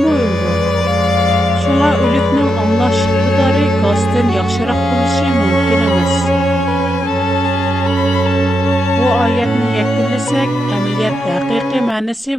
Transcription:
X:1
M:3/4
L:1/16
Q:1/4=76
K:F#m
V:1 name="Violin"
_c4 =f4 d4 | c8- c2 z2 | ^e3 c'3 b2 g4 | a4 b2 a6 |
f4 b4 g4 |]
V:2 name="Violin"
d8 c2 _c2 | A8 G2 F2 | G4 A2 G2 c2 B2 | A2 G2 A4 c2 B2 |
A2 c2 B2 d2 c2 B2 |]
V:3 name="Viola"
_A,4 A,4 A,4 | A,12 | C8 C4 | C12 |
C4 D4 C4 |]
V:4 name="Cello" clef=bass
=F,,12 | F,,12 | ^E,,12 | F,,12 |
A,,4 B,,4 C,4 |]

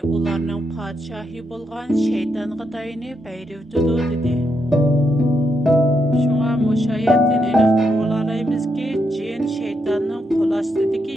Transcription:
X:1
M:4/4
L:1/8
Q:1/4=64
K:Edor
V:1 name="Felt piano"
z8 | [EB]2 [Bd]2 [Be]3 [df] | [eg]6 z2 |]
V:2 name="Felt piano"
E,,4 [A,DE]4 | E,, B,, D, B, D, B, A, B, | A,, E, D G D G E G |]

